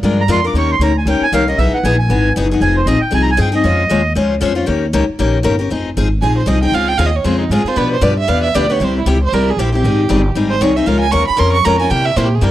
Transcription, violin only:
6.22 6.36 G#5 medium
6.38 6.49 C5 soft
6.48 6.62 D#5 medium
6.63 6.76 G5 medium
6.74 6.90 F5 medium
6.88 6.99 G5 loud
6.98 7.08 F5 medium
7.06 7.18 D#5 medium
7.16 7.26 C#5 medium
7.24 7.39 C5 medium
7.39 7.53 D#4 soft
7.51 7.69 G#4 medium
7.68 7.78 C5 loud
7.77 7.92 B4 medium
7.94 8.04 C5 medium
8.03 8.18 D5 medium
8.19 8.30 E5 loud
8.29 8.43 F5 loud
8.43 8.57 E5 medium
8.55 8.73 D5 medium
8.72 8.85 C#5 medium
8.84 8.97 C5 medium
9.00 9.11 E4 soft
9.10 9.23 G4 medium
9.23 9.35 C5 loud
9.34 9.51 A#4 medium
9.50 9.60 G#4 medium
9.59 9.73 G4 medium
9.74 10.32 G4 medium
10.50 10.63 C5 loud
10.62 10.78 C#5 medium
10.77 10.88 E5 medium
10.87 10.99 F5 medium
11.00 11.13 G#5 medium
11.11 11.27 C#6 loud
11.27 11.41 B5 medium
11.39 11.52 C6 loud
11.52 11.67 C#6 loud
11.65 11.80 A#5 loud
11.80 11.92 G#5 loud
11.90 12.07 G5 loud
12.05 12.18 E5 loud
12.17 12.27 C5 medium
12.26 12.36 G4 medium
12.34 12.46 G#4 medium
12.44 12.50 A#4 medium

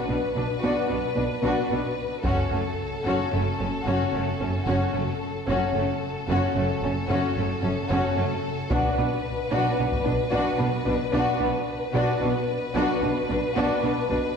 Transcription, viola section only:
0.09 0.17 D4 soft
0.37 0.45 D4 soft
0.63 0.88 D4 soft
0.90 0.98 D4 soft
1.17 1.25 D4 soft
1.44 1.69 D4 soft
1.72 1.80 D4 soft
2.25 2.50 C#4 soft
2.52 2.60 C#4 soft
3.05 3.30 C#4 soft
3.32 3.40 C#4 soft
3.60 3.68 C#4 soft
3.86 4.11 C#4 soft
4.13 4.21 C#4 soft
4.40 4.48 C#4 soft
4.66 4.92 C#4 soft
4.94 5.02 C#4 soft
5.48 5.73 C#4 soft
5.75 5.83 C#4 soft
6.29 6.54 C#4 soft
6.55 6.63 C#4 soft
6.83 6.91 C#4 soft
7.09 7.34 C#4 medium
7.38 7.46 C#4 soft
7.64 7.72 C#4 soft
7.90 8.15 C#4 soft
8.17 8.25 C#4 soft
8.70 8.96 D4 medium
8.98 9.06 D4 soft
9.51 9.77 D4 medium
9.78 9.86 D4 soft
10.05 10.13 D4 soft
10.31 10.57 D4 medium
10.58 10.66 D4 soft
10.85 10.93 D4 soft
11.12 11.38 D4 medium
11.39 11.47 D4 soft
11.94 12.19 D4 medium
12.20 12.28 D4 soft
12.74 13.00 D4 medium
13.02 13.10 D4 soft
13.29 13.37 D4 soft
13.56 13.81 D4 medium
13.83 13.91 D4 soft
14.11 14.19 D4 soft

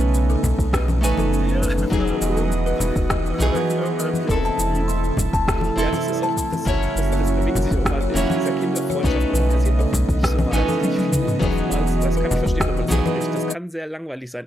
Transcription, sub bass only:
0.00 0.36 B1 medium
0.43 0.54 B1 medium
0.58 1.04 B1 loud
1.03 1.13 A1 medium
1.18 1.85 F#1 medium
1.91 2.12 E1 medium
2.21 2.73 E1 medium
2.80 2.91 E1 medium
2.95 3.33 E1 medium
3.40 3.50 B1 loud
4.29 4.50 E1 medium
4.59 5.11 E1 medium
5.18 5.29 E1 medium
5.33 5.70 E1 loud
5.77 5.88 E1 loud
6.66 6.87 F#1 medium
6.95 7.48 F#1 medium
7.55 7.66 F#1 medium
7.71 8.08 F#1 medium
8.14 8.25 E1 loud
9.04 9.25 B1 medium
9.33 9.86 B1 medium
9.93 10.04 B1 medium
10.08 10.46 B1 loud
10.52 10.63 A1 loud
11.41 11.62 E1 medium
11.71 12.24 E1 medium
12.30 12.41 E1 medium
12.46 12.83 E1 loud
12.90 13.01 B1 loud

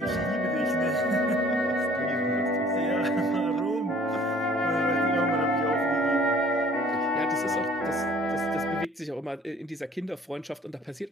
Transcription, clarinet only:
0.10 0.60 A3 medium
0.58 1.04 B3 medium
1.05 1.54 A3 medium
1.52 1.97 B3 medium
1.97 2.47 B3 medium
2.45 3.89 D4 medium
3.87 4.54 C4 medium
4.80 5.76 D4 medium
5.74 6.76 C#4 medium
6.74 7.81 B3 medium
7.82 8.85 G3 soft

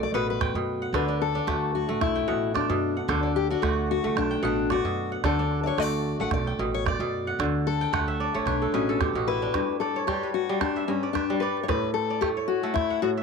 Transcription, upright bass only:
0.12 0.48 A1 medium
0.54 0.87 F#2 medium
0.93 1.38 D2 loud
1.47 1.82 D2 medium
1.89 1.99 A1 medium
2.01 2.24 B1 medium
2.29 2.64 A1 medium
2.69 3.02 F#2 medium
3.08 3.53 D2 loud
3.63 3.98 D2 medium
4.04 4.14 C#2 medium
4.16 4.38 B1 medium
4.42 4.78 A1 medium
4.84 5.17 F#2 medium
5.24 5.69 D2 loud
5.77 6.12 D2 medium
6.19 6.29 A1 medium
6.31 6.54 B1 loud
6.59 6.93 A1 medium
6.99 7.32 F#2 medium
7.39 7.84 D2 loud
7.93 8.27 D2 medium
8.35 8.45 A1 medium
8.45 8.68 B1 loud
8.72 9.07 A1 medium
9.14 9.47 A1 medium

